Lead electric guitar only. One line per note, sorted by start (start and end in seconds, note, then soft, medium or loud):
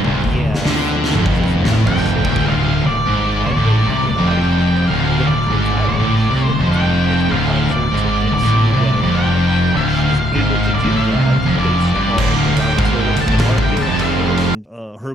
1.87 2.49 G5 medium
2.46 2.86 F5 loud
2.87 3.45 D5 medium
3.46 4.32 D5 medium
4.27 4.91 G5 medium
4.88 5.24 F5 medium
5.27 5.87 D5 medium
5.89 6.46 D5 medium
6.46 6.68 C5 medium
6.72 7.29 G5 medium
7.31 7.71 F5 loud
7.71 8.33 D5 medium
8.34 9.18 D5 medium
9.15 9.71 G5 loud
9.77 10.74 F5 loud
10.75 10.96 D5 medium
10.96 11.53 F5 loud
11.58 12.17 D5 medium
12.18 12.38 D5 loud
12.38 12.57 F5 loud
12.59 12.79 G5 medium
12.79 12.99 F5 loud
12.99 13.19 G5 loud
13.21 13.40 A5 medium
13.40 13.60 F5 loud
13.62 13.81 G5 loud
13.82 14.01 A5 loud
14.01 14.55 F5 loud